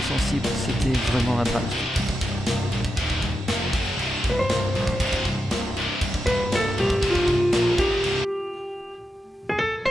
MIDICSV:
0, 0, Header, 1, 4, 480
1, 0, Start_track
1, 0, Key_signature, -3, "minor"
1, 0, Tempo, 505902
1, 1866, Time_signature, 4, 2, 24, 8
1, 7830, End_track
2, 0, Start_track
2, 0, Title_t, "Distorted electric guitar"
2, 0, Program_c, 0, 30
2, 0, Note_on_c, 0, 36, 83
2, 0, Note_on_c, 0, 43, 101
2, 0, Note_on_c, 0, 48, 100
2, 165, Note_off_c, 0, 36, 0
2, 169, Note_off_c, 0, 43, 0
2, 170, Note_off_c, 0, 48, 0
2, 177, Note_on_c, 0, 36, 81
2, 181, Note_on_c, 0, 43, 88
2, 397, Note_off_c, 0, 36, 0
2, 399, Note_off_c, 0, 43, 0
2, 413, Note_on_c, 0, 36, 76
2, 417, Note_on_c, 0, 43, 91
2, 635, Note_off_c, 0, 36, 0
2, 637, Note_off_c, 0, 43, 0
2, 654, Note_on_c, 0, 36, 84
2, 655, Note_on_c, 0, 43, 91
2, 876, Note_off_c, 0, 36, 0
2, 876, Note_off_c, 0, 43, 0
2, 891, Note_on_c, 0, 36, 97
2, 897, Note_on_c, 0, 43, 93
2, 907, Note_on_c, 0, 48, 106
2, 1124, Note_off_c, 0, 36, 0
2, 1127, Note_off_c, 0, 43, 0
2, 1132, Note_off_c, 0, 48, 0
2, 1141, Note_on_c, 0, 36, 68
2, 1143, Note_on_c, 0, 43, 86
2, 1359, Note_off_c, 0, 36, 0
2, 1360, Note_off_c, 0, 43, 0
2, 1384, Note_on_c, 0, 36, 85
2, 1387, Note_on_c, 0, 43, 100
2, 1601, Note_off_c, 0, 36, 0
2, 1602, Note_off_c, 0, 43, 0
2, 1625, Note_on_c, 0, 36, 89
2, 1632, Note_on_c, 0, 43, 93
2, 1638, Note_on_c, 0, 48, 103
2, 1851, Note_off_c, 0, 36, 0
2, 1855, Note_off_c, 0, 43, 0
2, 1858, Note_off_c, 0, 48, 0
2, 1869, Note_on_c, 0, 36, 82
2, 1874, Note_on_c, 0, 43, 86
2, 2083, Note_off_c, 0, 36, 0
2, 2086, Note_off_c, 0, 43, 0
2, 2108, Note_on_c, 0, 36, 80
2, 2111, Note_on_c, 0, 43, 87
2, 2323, Note_off_c, 0, 36, 0
2, 2324, Note_off_c, 0, 43, 0
2, 2345, Note_on_c, 0, 36, 77
2, 2349, Note_on_c, 0, 43, 92
2, 2562, Note_off_c, 0, 36, 0
2, 2563, Note_off_c, 0, 43, 0
2, 2588, Note_on_c, 0, 36, 74
2, 2589, Note_on_c, 0, 43, 81
2, 2803, Note_off_c, 0, 36, 0
2, 2804, Note_off_c, 0, 43, 0
2, 2821, Note_on_c, 0, 36, 80
2, 2827, Note_on_c, 0, 43, 88
2, 2834, Note_on_c, 0, 48, 87
2, 3049, Note_off_c, 0, 36, 0
2, 3052, Note_off_c, 0, 43, 0
2, 3056, Note_off_c, 0, 48, 0
2, 3065, Note_on_c, 0, 36, 72
2, 3068, Note_on_c, 0, 43, 82
2, 3282, Note_off_c, 0, 36, 0
2, 3283, Note_off_c, 0, 43, 0
2, 3307, Note_on_c, 0, 41, 93
2, 3315, Note_on_c, 0, 48, 94
2, 3319, Note_on_c, 0, 53, 101
2, 3532, Note_off_c, 0, 41, 0
2, 3536, Note_off_c, 0, 48, 0
2, 3538, Note_off_c, 0, 53, 0
2, 3543, Note_on_c, 0, 42, 89
2, 3549, Note_on_c, 0, 49, 92
2, 3555, Note_on_c, 0, 54, 95
2, 3770, Note_off_c, 0, 42, 0
2, 3773, Note_off_c, 0, 49, 0
2, 3776, Note_off_c, 0, 54, 0
2, 3778, Note_on_c, 0, 36, 83
2, 3787, Note_on_c, 0, 43, 94
2, 3794, Note_on_c, 0, 48, 104
2, 4007, Note_off_c, 0, 36, 0
2, 4012, Note_off_c, 0, 43, 0
2, 4016, Note_off_c, 0, 48, 0
2, 4034, Note_on_c, 0, 36, 77
2, 4036, Note_on_c, 0, 43, 99
2, 4246, Note_off_c, 0, 36, 0
2, 4247, Note_off_c, 0, 43, 0
2, 4273, Note_on_c, 0, 36, 76
2, 4276, Note_on_c, 0, 43, 77
2, 4485, Note_off_c, 0, 36, 0
2, 4487, Note_off_c, 0, 43, 0
2, 4514, Note_on_c, 0, 36, 82
2, 4514, Note_on_c, 0, 43, 86
2, 4726, Note_off_c, 0, 36, 0
2, 4726, Note_off_c, 0, 43, 0
2, 4751, Note_on_c, 0, 36, 93
2, 4760, Note_on_c, 0, 43, 96
2, 4763, Note_on_c, 0, 48, 110
2, 4974, Note_off_c, 0, 36, 0
2, 4978, Note_off_c, 0, 43, 0
2, 4980, Note_off_c, 0, 48, 0
2, 4992, Note_on_c, 0, 36, 76
2, 4998, Note_on_c, 0, 43, 80
2, 5205, Note_off_c, 0, 36, 0
2, 5208, Note_off_c, 0, 43, 0
2, 5235, Note_on_c, 0, 36, 79
2, 5240, Note_on_c, 0, 43, 93
2, 5446, Note_off_c, 0, 36, 0
2, 5449, Note_off_c, 0, 43, 0
2, 5472, Note_on_c, 0, 36, 84
2, 5478, Note_on_c, 0, 43, 96
2, 5486, Note_on_c, 0, 48, 105
2, 5694, Note_off_c, 0, 36, 0
2, 5697, Note_off_c, 0, 43, 0
2, 5702, Note_off_c, 0, 48, 0
2, 5714, Note_on_c, 0, 36, 82
2, 5721, Note_on_c, 0, 43, 88
2, 5926, Note_off_c, 0, 36, 0
2, 5929, Note_off_c, 0, 43, 0
2, 5956, Note_on_c, 0, 36, 80
2, 5960, Note_on_c, 0, 43, 78
2, 6167, Note_off_c, 0, 36, 0
2, 6169, Note_off_c, 0, 43, 0
2, 6192, Note_on_c, 0, 36, 81
2, 6195, Note_on_c, 0, 43, 89
2, 6405, Note_off_c, 0, 36, 0
2, 6406, Note_off_c, 0, 43, 0
2, 6432, Note_on_c, 0, 36, 86
2, 6436, Note_on_c, 0, 43, 96
2, 6645, Note_off_c, 0, 36, 0
2, 6647, Note_off_c, 0, 43, 0
2, 6667, Note_on_c, 0, 36, 94
2, 6672, Note_on_c, 0, 43, 95
2, 6677, Note_on_c, 0, 48, 100
2, 6892, Note_off_c, 0, 36, 0
2, 6894, Note_off_c, 0, 43, 0
2, 6897, Note_off_c, 0, 48, 0
2, 6906, Note_on_c, 0, 36, 73
2, 6913, Note_on_c, 0, 43, 77
2, 7122, Note_off_c, 0, 36, 0
2, 7125, Note_off_c, 0, 43, 0
2, 7146, Note_on_c, 0, 46, 91
2, 7150, Note_on_c, 0, 53, 101
2, 7158, Note_on_c, 0, 58, 103
2, 7371, Note_off_c, 0, 46, 0
2, 7374, Note_off_c, 0, 53, 0
2, 7378, Note_off_c, 0, 58, 0
2, 7385, Note_on_c, 0, 44, 86
2, 7394, Note_on_c, 0, 51, 100
2, 7396, Note_on_c, 0, 56, 94
2, 7611, Note_off_c, 0, 44, 0
2, 7616, Note_off_c, 0, 51, 0
2, 7617, Note_off_c, 0, 56, 0
2, 7626, Note_on_c, 0, 36, 101
2, 7634, Note_on_c, 0, 43, 94
2, 7640, Note_on_c, 0, 48, 102
2, 7830, Note_off_c, 0, 36, 0
2, 7830, Note_off_c, 0, 43, 0
2, 7830, Note_off_c, 0, 48, 0
2, 7830, End_track
3, 0, Start_track
3, 0, Title_t, "Picked electric bass"
3, 0, Program_c, 1, 34
3, 0, Note_on_c, 1, 24, 94
3, 107, Note_off_c, 1, 24, 0
3, 172, Note_on_c, 1, 24, 100
3, 343, Note_off_c, 1, 24, 0
3, 418, Note_on_c, 1, 24, 95
3, 587, Note_off_c, 1, 24, 0
3, 659, Note_on_c, 1, 34, 88
3, 827, Note_off_c, 1, 34, 0
3, 897, Note_on_c, 1, 24, 101
3, 1233, Note_off_c, 1, 24, 0
3, 1380, Note_on_c, 1, 24, 88
3, 1715, Note_off_c, 1, 24, 0
3, 1860, Note_on_c, 1, 24, 98
3, 2028, Note_off_c, 1, 24, 0
3, 2102, Note_on_c, 1, 24, 95
3, 2269, Note_off_c, 1, 24, 0
3, 2338, Note_on_c, 1, 24, 86
3, 2507, Note_off_c, 1, 24, 0
3, 2574, Note_on_c, 1, 34, 86
3, 2744, Note_off_c, 1, 34, 0
3, 2821, Note_on_c, 1, 27, 97
3, 3155, Note_off_c, 1, 27, 0
3, 3296, Note_on_c, 1, 29, 88
3, 3544, Note_off_c, 1, 29, 0
3, 3544, Note_on_c, 1, 30, 89
3, 3711, Note_off_c, 1, 30, 0
3, 3770, Note_on_c, 1, 24, 95
3, 3942, Note_off_c, 1, 24, 0
3, 4023, Note_on_c, 1, 24, 97
3, 4190, Note_off_c, 1, 24, 0
3, 4257, Note_on_c, 1, 24, 90
3, 4426, Note_off_c, 1, 24, 0
3, 4500, Note_on_c, 1, 34, 97
3, 4668, Note_off_c, 1, 34, 0
3, 4742, Note_on_c, 1, 24, 101
3, 5076, Note_off_c, 1, 24, 0
3, 5226, Note_on_c, 1, 24, 97
3, 5558, Note_off_c, 1, 24, 0
3, 5708, Note_on_c, 1, 24, 95
3, 5873, Note_off_c, 1, 24, 0
3, 5946, Note_on_c, 1, 24, 98
3, 6112, Note_off_c, 1, 24, 0
3, 6181, Note_on_c, 1, 24, 87
3, 6349, Note_off_c, 1, 24, 0
3, 6420, Note_on_c, 1, 34, 97
3, 6588, Note_off_c, 1, 34, 0
3, 6663, Note_on_c, 1, 24, 98
3, 6996, Note_off_c, 1, 24, 0
3, 7142, Note_on_c, 1, 34, 94
3, 7310, Note_off_c, 1, 34, 0
3, 7381, Note_on_c, 1, 32, 90
3, 7549, Note_off_c, 1, 32, 0
3, 7622, Note_on_c, 1, 24, 94
3, 7789, Note_off_c, 1, 24, 0
3, 7830, End_track
4, 0, Start_track
4, 0, Title_t, "Drums"
4, 175, Note_on_c, 9, 49, 65
4, 176, Note_on_c, 9, 36, 91
4, 270, Note_off_c, 9, 36, 0
4, 270, Note_off_c, 9, 49, 0
4, 417, Note_on_c, 9, 49, 88
4, 422, Note_on_c, 9, 38, 119
4, 512, Note_off_c, 9, 49, 0
4, 517, Note_off_c, 9, 38, 0
4, 659, Note_on_c, 9, 49, 60
4, 754, Note_off_c, 9, 49, 0
4, 777, Note_on_c, 9, 36, 87
4, 872, Note_off_c, 9, 36, 0
4, 898, Note_on_c, 9, 36, 101
4, 898, Note_on_c, 9, 49, 85
4, 993, Note_off_c, 9, 36, 0
4, 993, Note_off_c, 9, 49, 0
4, 1019, Note_on_c, 9, 36, 94
4, 1114, Note_off_c, 9, 36, 0
4, 1138, Note_on_c, 9, 36, 82
4, 1139, Note_on_c, 9, 49, 57
4, 1233, Note_off_c, 9, 36, 0
4, 1234, Note_off_c, 9, 49, 0
4, 1377, Note_on_c, 9, 49, 85
4, 1382, Note_on_c, 9, 38, 106
4, 1472, Note_off_c, 9, 49, 0
4, 1477, Note_off_c, 9, 38, 0
4, 1623, Note_on_c, 9, 49, 65
4, 1718, Note_off_c, 9, 49, 0
4, 1857, Note_on_c, 9, 49, 87
4, 1860, Note_on_c, 9, 36, 107
4, 1952, Note_off_c, 9, 49, 0
4, 1955, Note_off_c, 9, 36, 0
4, 1980, Note_on_c, 9, 36, 82
4, 2074, Note_off_c, 9, 36, 0
4, 2098, Note_on_c, 9, 49, 72
4, 2100, Note_on_c, 9, 36, 97
4, 2193, Note_off_c, 9, 49, 0
4, 2195, Note_off_c, 9, 36, 0
4, 2336, Note_on_c, 9, 49, 86
4, 2341, Note_on_c, 9, 38, 112
4, 2431, Note_off_c, 9, 49, 0
4, 2436, Note_off_c, 9, 38, 0
4, 2578, Note_on_c, 9, 49, 67
4, 2673, Note_off_c, 9, 49, 0
4, 2700, Note_on_c, 9, 36, 83
4, 2795, Note_off_c, 9, 36, 0
4, 2815, Note_on_c, 9, 49, 90
4, 2820, Note_on_c, 9, 36, 108
4, 2910, Note_off_c, 9, 49, 0
4, 2915, Note_off_c, 9, 36, 0
4, 2940, Note_on_c, 9, 36, 90
4, 3035, Note_off_c, 9, 36, 0
4, 3053, Note_on_c, 9, 49, 59
4, 3060, Note_on_c, 9, 36, 75
4, 3148, Note_off_c, 9, 49, 0
4, 3154, Note_off_c, 9, 36, 0
4, 3300, Note_on_c, 9, 49, 74
4, 3304, Note_on_c, 9, 38, 108
4, 3395, Note_off_c, 9, 49, 0
4, 3399, Note_off_c, 9, 38, 0
4, 3540, Note_on_c, 9, 49, 97
4, 3542, Note_on_c, 9, 36, 106
4, 3635, Note_off_c, 9, 49, 0
4, 3637, Note_off_c, 9, 36, 0
4, 3786, Note_on_c, 9, 49, 80
4, 3881, Note_off_c, 9, 49, 0
4, 4023, Note_on_c, 9, 49, 66
4, 4024, Note_on_c, 9, 36, 93
4, 4118, Note_off_c, 9, 49, 0
4, 4119, Note_off_c, 9, 36, 0
4, 4264, Note_on_c, 9, 49, 81
4, 4268, Note_on_c, 9, 38, 112
4, 4359, Note_off_c, 9, 49, 0
4, 4363, Note_off_c, 9, 38, 0
4, 4506, Note_on_c, 9, 49, 61
4, 4601, Note_off_c, 9, 49, 0
4, 4625, Note_on_c, 9, 36, 83
4, 4720, Note_off_c, 9, 36, 0
4, 4744, Note_on_c, 9, 36, 101
4, 4748, Note_on_c, 9, 49, 88
4, 4839, Note_off_c, 9, 36, 0
4, 4843, Note_off_c, 9, 49, 0
4, 4864, Note_on_c, 9, 36, 92
4, 4959, Note_off_c, 9, 36, 0
4, 4984, Note_on_c, 9, 36, 77
4, 4984, Note_on_c, 9, 49, 55
4, 5079, Note_off_c, 9, 36, 0
4, 5079, Note_off_c, 9, 49, 0
4, 5225, Note_on_c, 9, 49, 83
4, 5230, Note_on_c, 9, 38, 104
4, 5320, Note_off_c, 9, 49, 0
4, 5325, Note_off_c, 9, 38, 0
4, 5470, Note_on_c, 9, 49, 65
4, 5565, Note_off_c, 9, 49, 0
4, 5706, Note_on_c, 9, 36, 114
4, 5709, Note_on_c, 9, 49, 84
4, 5801, Note_off_c, 9, 36, 0
4, 5804, Note_off_c, 9, 49, 0
4, 5827, Note_on_c, 9, 36, 81
4, 5921, Note_off_c, 9, 36, 0
4, 5946, Note_on_c, 9, 36, 93
4, 5949, Note_on_c, 9, 49, 69
4, 6041, Note_off_c, 9, 36, 0
4, 6044, Note_off_c, 9, 49, 0
4, 6186, Note_on_c, 9, 49, 88
4, 6191, Note_on_c, 9, 38, 119
4, 6281, Note_off_c, 9, 49, 0
4, 6286, Note_off_c, 9, 38, 0
4, 6432, Note_on_c, 9, 49, 71
4, 6527, Note_off_c, 9, 49, 0
4, 6547, Note_on_c, 9, 36, 87
4, 6642, Note_off_c, 9, 36, 0
4, 6666, Note_on_c, 9, 36, 104
4, 6666, Note_on_c, 9, 49, 88
4, 6761, Note_off_c, 9, 36, 0
4, 6761, Note_off_c, 9, 49, 0
4, 6787, Note_on_c, 9, 36, 94
4, 6881, Note_off_c, 9, 36, 0
4, 6903, Note_on_c, 9, 49, 56
4, 6905, Note_on_c, 9, 36, 79
4, 6998, Note_off_c, 9, 49, 0
4, 6999, Note_off_c, 9, 36, 0
4, 7140, Note_on_c, 9, 49, 85
4, 7144, Note_on_c, 9, 38, 115
4, 7234, Note_off_c, 9, 49, 0
4, 7239, Note_off_c, 9, 38, 0
4, 7385, Note_on_c, 9, 36, 117
4, 7387, Note_on_c, 9, 49, 68
4, 7480, Note_off_c, 9, 36, 0
4, 7482, Note_off_c, 9, 49, 0
4, 7626, Note_on_c, 9, 49, 83
4, 7720, Note_off_c, 9, 49, 0
4, 7830, End_track
0, 0, End_of_file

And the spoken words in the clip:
sensible, c'était vraiment un drame stupide.